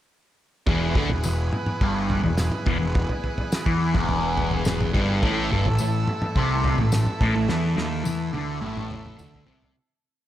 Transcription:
0.67 0.94 E1 loud
0.67 0.95 E2 medium
0.67 5.19 E3 medium
0.67 5.19 B3 medium
0.67 5.19 G#4 medium
0.67 5.19 B4 medium
0.67 kick loud
0.67 floor tom medium
0.95 1.08 D2 medium
0.95 1.09 D3 loud
0.95 kick medium
0.95 floor tom medium
1.09 1.22 E1 medium
1.09 1.24 E2 medium
1.09 floor tom medium
1.23 1.50 E1 medium
1.23 1.47 E2 medium
1.23 tambourine medium
1.53 mid tom medium
1.66 mid tom medium
1.81 2.21 G1 medium
1.81 2.23 G2 loud
1.81 kick medium
1.81 floor tom medium
2.10 floor tom medium
2.24 2.50 E1 medium
2.24 2.47 E2 medium
2.24 floor tom medium
2.37 snare medium
2.37 mid tom medium
2.37 tambourine medium
2.52 mid tom medium
2.66 2.80 E1 medium
2.66 2.78 E2 loud
2.66 kick loud
2.66 floor tom medium
2.79 3.08 E1 medium
2.79 3.03 E2 medium
2.95 kick loud
2.95 floor tom medium
3.09 floor tom medium
3.24 floor tom medium
3.38 floor tom medium
3.52 snare medium
3.52 tambourine medium
3.66 3.93 E2 medium
3.66 3.94 E3 loud
3.66 kick loud
3.94 4.90 E1 loud
3.94 4.93 E2 medium
3.94 kick loud
3.94 mid tom medium
4.09 floor tom medium
4.37 floor tom medium
4.51 floor tom medium
4.65 snare medium
4.65 mid tom medium
4.65 tambourine medium
4.81 floor tom medium
4.81 mid tom medium
4.93 5.21 G1 medium
4.93 5.21 G2 loud
4.93 kick loud
4.93 floor tom medium
5.21 5.49 A1 medium
5.21 5.50 A2 loud
5.21 9.71 E3 medium
5.21 9.71 A3 medium
5.21 9.72 A4 medium
5.21 9.71 E5 medium
5.21 kick loud
5.21 floor tom medium
5.51 5.64 G1 medium
5.51 5.65 G2 loud
5.51 floor tom medium
5.65 5.78 A1 medium
5.65 5.79 A2 medium
5.65 floor tom medium
5.78 6.06 A1 medium
5.78 6.03 A2 medium
5.78 tambourine medium
6.08 mid tom medium
6.22 mid tom medium
6.36 6.76 C2 medium
6.36 6.78 C3 loud
6.36 kick loud
6.36 floor tom medium
6.64 floor tom medium
6.78 7.05 A1 medium
6.78 7.02 A2 medium
6.78 floor tom medium
6.92 snare medium
6.92 mid tom medium
6.92 tambourine medium
7.07 mid tom medium
7.21 7.34 A1 loud
7.21 7.35 A2 medium
7.21 kick loud
7.21 floor tom medium
7.35 7.48 A1 medium
7.35 7.49 A2 medium
7.48 7.75 E2 medium
7.48 7.76 E3 loud
7.48 snare medium
7.77 8.04 D#2 medium
7.77 8.04 D#3 loud
7.77 snare medium
8.05 8.32 E2 medium
8.05 8.32 E3 loud
8.05 high tom medium
8.05 tambourine medium
8.33 8.60 D2 loud
8.33 8.60 D3 medium
8.33 high tom medium
8.61 9.15 A1 medium
8.61 9.17 A2 medium
8.61 mid tom medium
8.77 mid tom medium
8.91 mid tom medium
9.06 mid tom medium
9.18 9.45 D2 medium
9.18 9.46 D3 loud
9.18 mid tom loud
9.18 tambourine medium
9.34 floor tom medium
9.46 9.73 C2 medium
9.46 9.74 C3 medium
9.46 floor tom medium
9.62 floor tom medium

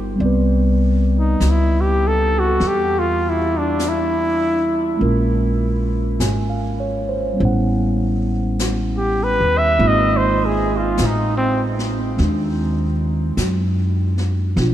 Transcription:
0.00 0.17 G1 medium
0.00 0.14 G3 soft
0.00 0.21 B3 soft
0.00 0.22 D#4 soft
0.00 0.22 F4 soft
0.00 0.22 A#4 medium
0.15 4.98 G3 soft
0.15 5.00 C4 soft
0.15 brush sweep soft
0.20 1.37 C2 medium
0.20 5.02 B3 soft
0.20 5.01 D5 soft
0.26 5.04 B4 medium
1.19 1.52 D#4 medium
1.40 2.57 C#2 medium
1.40 brush sweep soft
1.40 snare soft
1.40 hi-hat pedal soft
1.50 1.83 E4 medium
1.81 2.09 G4 medium
2.08 2.41 A4 medium
2.39 2.69 F#4 medium
2.60 4.97 E2 medium
2.60 brush sweep soft
2.60 snare soft
2.67 3.01 G4 medium
2.99 3.31 F4 medium
3.30 3.60 E4 medium
3.58 3.90 D4 medium
3.79 brush sweep soft
3.79 snare soft
3.79 hi-hat pedal soft
3.89 5.05 E4 medium
4.97 6.17 A#1 medium
4.97 7.39 G#3 soft
4.97 7.39 A#3 soft
4.97 7.38 C#4 soft
4.97 brush sweep soft
5.01 7.41 F4 soft
5.01 7.41 A#4 soft
6.20 7.36 G#1 medium
6.20 6.77 G#5 soft
6.20 brush sweep soft
6.20 snare soft
6.20 hi-hat pedal medium
6.50 7.02 F5 soft
6.80 7.17 C#5 soft
7.09 7.52 C5 soft
7.34 9.76 G3 soft
7.34 9.77 B3 soft
7.39 9.37 A1 medium
7.39 9.79 C#4 soft
7.39 9.80 E4 soft
7.39 brush sweep soft
7.45 9.82 F#5 soft
8.59 brush sweep soft
8.59 snare soft
8.59 hi-hat pedal medium
8.97 9.25 G4 medium
9.24 9.60 B4 medium
9.40 9.77 D#2 medium
9.58 9.89 E5 medium
9.78 10.95 G#1 medium
9.78 12.16 G#3 soft
9.78 14.57 A#3 soft
9.78 14.57 C4 soft
9.78 14.57 D#4 soft
9.78 14.58 F4 medium
9.78 brush sweep soft
9.88 10.19 D#5 medium
10.17 10.47 C5 medium
10.46 10.79 G#4 medium
10.77 11.07 F4 medium
10.97 12.15 A1 medium
10.97 brush sweep soft
10.97 snare soft
10.97 hi-hat pedal medium
11.06 11.37 D#4 medium
11.37 11.62 C4 medium
11.79 snare soft
12.17 13.34 D#2 medium
12.17 14.56 G#3 soft
12.17 14.58 D4 soft
12.17 brush sweep soft
12.17 snare soft
13.37 14.53 F#2 medium
13.37 brush sweep soft
13.37 snare soft
13.37 hi-hat pedal soft
14.18 snare soft
14.56 14.73 B1 medium
14.56 14.73 B2 medium
14.56 14.73 F3 medium
14.56 14.73 D4 soft
14.56 brush sweep soft
14.56 snare soft
14.61 14.73 F4 medium

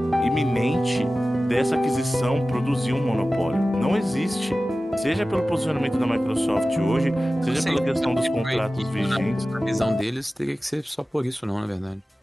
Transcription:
0.00 0.27 E2 medium
0.00 0.53 A3 medium
0.00 0.73 B3 medium
0.00 1.15 G4 medium
0.00 0.55 B4 medium
0.13 0.45 G5 loud
0.34 1.55 B2 medium
0.56 1.33 B4 medium
0.74 1.14 B3 medium
0.96 1.94 A3 medium
1.16 1.94 B3 medium
1.34 1.93 B4 medium
1.56 1.94 G4 medium
1.76 1.94 G5 medium
1.94 3.48 C3 medium
2.14 2.91 B4 medium
2.35 2.72 B3 medium
2.52 3.71 A3 medium
2.73 3.90 B3 medium
2.93 3.31 B4 medium
3.14 4.32 E4 medium
3.32 3.63 E5 loud
3.53 4.71 G3 medium
3.74 4.51 B4 medium
3.91 4.31 B3 medium
4.13 5.12 A3 medium
4.32 5.12 B3 medium
4.52 4.92 B4 medium
4.69 5.11 E4 medium
4.93 5.12 E5 medium
5.13 6.72 A2 medium
5.35 6.14 C5 medium
5.56 5.92 C4 medium
5.76 6.97 B3 medium
5.93 7.15 C4 medium
6.15 6.56 C5 medium
6.36 7.57 E4 medium
6.56 6.88 E5 medium
6.76 7.97 E3 medium
6.96 7.75 C5 medium
7.16 7.55 C4 medium
7.37 8.37 B3 medium
7.57 8.37 C4 medium
7.77 8.16 C5 medium
7.96 8.36 E4 medium
8.16 8.37 E5 medium
8.37 9.98 C3 medium
8.57 9.37 A4 medium
8.78 9.19 A3 medium
8.98 10.01 G3 medium
9.20 10.01 A3 medium
9.38 10.01 A4 medium
9.62 9.81 E4 medium
9.81 10.01 E5 medium

